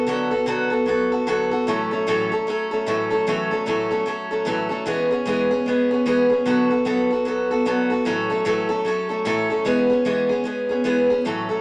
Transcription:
0.07 D3 F#3 B3 F#4 A4
0.31 B3 F#4 A4
0.46 D3 F#3 B3 F#4 A4
0.70 B3 F#4 A4
0.86 F#3 B3 F#4 A4
1.12 B3 F#4 A4
1.27 D3 F#3 B3 F#4 A4
1.51 B3 F#4 A4
1.67 A2 E3 F#3 A3 C#4 A4
1.91 F#3 A3 C#4 A4
2.07 A2 E3 F#3 A3 C#4 A4
2.32 F#3 A3 C#4 A4
2.47 F#3 A3 C#4 A4
2.71 F#3 A3 C#4 A4
2.86 A2 E3 F#3 A3 C#4 A4
3.10 F#3 A3 C#4 A4
3.27 A2 E3 F#3 A3 C#4 A4
3.51 F#3 A3 C#4 A4
3.66 A2 E3 F#3 A3 C#4 A4
3.91 F#3 A3 C#4 A4
4.06 F#3 A3 C#4 A4
4.31 F#3 A3 C#4 A4
4.45 A2 E3 F#3 A3 C#4 A4
4.69 F#3 A3 C#4 A4
4.86 E3 G#3 B3 C#4 G#4
5.11 B3 C#4 G#4
5.26 E3 G#3 B3 C#4 G#4
5.51 B3 C#4 G#4
5.66 G#3 B3 C#4 G#4
5.91 B3 C#4 G#4
6.06 E3 G#3 B3 C#4 G#4
6.30 B3 C#4 G#4
6.45 D3 F#3 B3 F#4 A4
6.70 B3 F#4 A4
6.85 D3 F#3 B3 F#4 A4
7.11 B3 F#4 A4
7.25 F#3 B3 F#4 A4
7.51 B3 F#4 A4
7.66 D3 F#3 B3 F#4 A4
7.90 B3 F#4 A4
8.05 A2 E3 F#3 A3 C#4 A4
8.30 F#3 A3 C#4 A4
8.45 A2 E3 F#3 A3 C#4 A4
8.69 F#3 A3 C#4 A4
8.85 F#3 A3 C#4 A4
9.09 F#3 A3 C#4 A4
9.25 A2 E3 F#3 A3 C#4 A4
9.50 F#3 A3 C#4 A4
9.65 E3 G#3 B3 C#4 G#4
9.90 B3 C#4 G#4
10.05 E3 G#3 B3 C#4 G#4
10.29 B3 C#4 G#4
10.44 G#3 B3 C#4 G#4
10.69 B3 C#4 G#4
10.84 E3 G#3 B3 C#4 G#4
11.10 B3 C#4 G#4
11.25 A2 E3 F#3 A3 C#4 A4
11.49 F#3 A3 C#4 A4

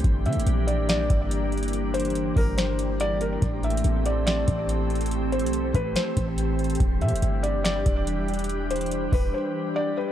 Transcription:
Already playing: E3
0.04 G1 G3 A#3 D4 G4, kick, closed hi-hat
0.25 D3 E5, closed hi-hat
0.33 G1, closed hi-hat
0.40 closed hi-hat
0.47 A#1, closed hi-hat
0.67 D5, closed hi-hat
0.78 A1
0.89 D5, snare, closed hi-hat
0.94 A#1
1.10 G1, kick, closed hi-hat
1.31 closed hi-hat
1.52 closed hi-hat
1.58 closed hi-hat
1.63 closed hi-hat
1.68 closed hi-hat
1.73 closed hi-hat
1.94 C5, closed hi-hat
2.00 closed hi-hat
2.05 closed hi-hat
2.10 closed hi-hat
2.15 closed hi-hat
2.36 G1 A#4, kick, open hi-hat
2.58 C5, snare, closed hi-hat
2.79 closed hi-hat
3.00 D5, closed hi-hat
3.21 A#4, closed hi-hat
3.42 A1 A3 C4, kick, closed hi-hat
3.63 E5, closed hi-hat
3.70 closed hi-hat
3.77 closed hi-hat
3.84 A1, closed hi-hat
4.06 D5, closed hi-hat
4.27 D5, snare, closed hi-hat
4.48 A1, kick, closed hi-hat
4.69 closed hi-hat
4.90 closed hi-hat
4.95 closed hi-hat
5.01 closed hi-hat
5.06 closed hi-hat
5.11 closed hi-hat
5.32 C5, closed hi-hat
5.39 B1, closed hi-hat
5.46 closed hi-hat
5.53 closed hi-hat
5.74 A1 B4, kick, closed hi-hat
5.96 C5, snare, closed hi-hat
6.17 A1, kick, closed hi-hat
6.38 closed hi-hat
6.59 closed hi-hat
6.64 closed hi-hat
6.70 closed hi-hat
6.75 closed hi-hat
6.80 E1 E3 G3 D4, kick, closed hi-hat
7.01 B2 E5, closed hi-hat
7.08 E1, closed hi-hat
7.15 closed hi-hat
7.22 G1, closed hi-hat
7.43 D5, closed hi-hat
7.54 F#1
7.64 D5, snare, closed hi-hat
7.70 G1
7.86 E1, kick, closed hi-hat
8.07 closed hi-hat
8.28 closed hi-hat
8.34 closed hi-hat
8.39 closed hi-hat
8.44 closed hi-hat
8.49 closed hi-hat
8.71 C5, closed hi-hat
8.76 closed hi-hat
8.81 closed hi-hat
8.86 closed hi-hat
8.91 closed hi-hat
9.12 E1 B4, kick, open hi-hat
9.34 C5
9.76 D5
9.97 B4

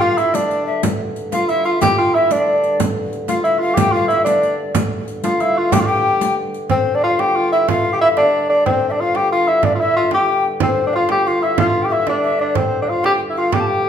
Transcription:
Already playing: G2 D3
0.00 F4 F5
0.18 E4 E5, riq
0.34 D4 D5, riq, frame drum
0.50 riq, frame drum
0.66 E5
0.83 riq, frame drum
1.16 riq
1.32 F4 F5, riq, frame drum
1.49 E4 E5, riq, frame drum
1.64 F4 F5
1.81 G4 G5, riq, frame drum
1.99 F4
2.15 E4 E5
2.31 D4 D5, riq, frame drum
2.64 riq, frame drum
2.80 G2 D3, riq, frame drum
3.13 riq
3.28 F4 F5, riq, frame drum
3.44 E4 E5, riq
3.59 F4 F5
3.74 G4, riq, frame drum
3.79 G5
3.92 F4 F5
4.08 E4 E5, riq
4.24 D4 D5, riq, frame drum
4.42 riq, frame drum
4.75 riq, frame drum
5.08 riq
5.24 F4 F5, riq, frame drum
5.40 E4, riq, frame drum
5.58 F4
5.72 G4 G5, riq, frame drum
5.80 F4
5.85 G4 G5, frame drum
6.21 riq, frame drum
6.54 riq
6.70 G2 D3 C4 C5, frame drum
6.87 frame drum
6.95 D4 D5
7.03 F4 F5
7.19 G4 G5, frame drum
7.36 F4
7.52 E4 E5, frame drum
7.68 F4 F5, frame drum
7.84 frame drum
7.93 G4 G5
8.01 E4 E5
8.17 D4 D5, frame drum
8.50 D4, frame drum
8.66 C4 C5, frame drum
8.82 frame drum
8.89 D4 D5 E5
9.00 F4 F5
9.15 G4 G5, frame drum
9.32 F4 F5
9.47 E4 E5, frame drum
9.63 D4 D5, frame drum
9.75 F4
9.79 E4 E5, frame drum
9.97 F4
10.11 G4 G5, frame drum
10.44 frame drum
10.60 G2 D3 C4 C5, frame drum
10.77 frame drum
10.87 D4
10.93 F4 F5
11.09 G4 G5, frame drum
11.26 F4 F5
11.42 E4 E5, frame drum
11.58 F4 F5, frame drum
11.74 frame drum
11.82 G4 G5
11.90 E4 E5
12.07 D4 D5, frame drum
12.22 E5
12.39 D4 D5, frame drum
12.55 C4 C5, frame drum
12.72 frame drum
12.82 D4
12.87 F4 F5
13.04 G4 G5, frame drum
13.30 E4
13.36 F4 F5, frame drum
13.52 G4 G5, frame drum
13.60 A5
13.67 G5
13.85 frame drum

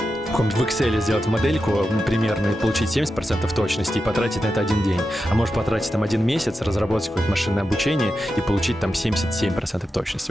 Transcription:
0.00 A3 D4 F4 G#4 B4
0.26 A2 F4 B4, darbuka tek
0.40 darbuka tek
0.53 A3 D4 F4 F#4 A4, darbuka tek
0.69 darbuka tek
0.82 D3 F4 G#4, darbuka tek, darbuka dum
0.97 darbuka tek
1.10 A3 D4 F4 F#4 A4, darbuka tek
1.24 darbuka tek
1.37 A2 A4 C#5, darbuka dum
1.44 A4 C#5
1.53 A4 C#5
1.60 A4 C#5
1.65 A3 C#4 E4 A4 C#5, darbuka tek
1.75 A4 C#5
1.82 A4 C#5
1.90 A3 A4 C#5, darbuka tek
1.94 C#4 E4 A4
1.99 C#5
2.05 A4 C#5
2.12 A4 C#5
2.18 E2 A4 C#5, darbuka tek
2.28 A4 C#5
2.36 A4 C#5
2.44 A4 C#5, darbuka tek
2.49 A3 C#4 E4 A4 C#5
2.59 A4 C#5
2.66 A4 C#5
2.73 A4 C#5, darbuka tek, darbuka dum
2.77 A2
2.81 A4 C#5
2.89 darbuka tek
3.03 A3 C#4 E4, darbuka tek
3.17 darbuka tek
3.30 D3 F#4 A4, darbuka dum
3.58 A3 D4 F#4, darbuka tek
3.86 A3 D4 F#4 G#4 B4, darbuka tek
4.14 A2 F#4 B4, darbuka tek
4.28 darbuka tek
4.42 A3 D4 F#4 A4
4.55 darbuka tek
4.69 D3 F#4 B4, darbuka tek, darbuka dum
4.84 darbuka tek
4.96 A3 D4 F#4 A4 C#5, darbuka tek
5.17 B4 D5
5.24 E3 G#4 C#5, darbuka dum
5.52 B3 E4 G#4, darbuka tek
5.80 B3 E4 G#4, darbuka tek
6.08 B2, darbuka tek
6.21 darbuka tek
6.36 B3 E4 G#4, darbuka tek
6.64 E3, darbuka tek, darbuka dum
6.78 darbuka tek
6.91 B3 E4 G#4, darbuka tek
7.17 B2 G#4 B4, darbuka dum
7.45 B3 E4 G#4, darbuka tek
7.72 B3 E4 G#4 A4 C#5, darbuka tek
7.99 B2 G#4 C#5, darbuka tek
8.16 darbuka tek
8.28 B3 E4 G#4 B4, darbuka tek
8.43 darbuka tek
8.57 E3 E4 A4, darbuka tek, darbuka dum
8.71 darbuka tek
8.84 B3 E4 G#4, darbuka tek
8.98 darbuka tek
9.12 A2 E4 B4, darbuka dum
9.39 A3 C#4 E4, darbuka tek

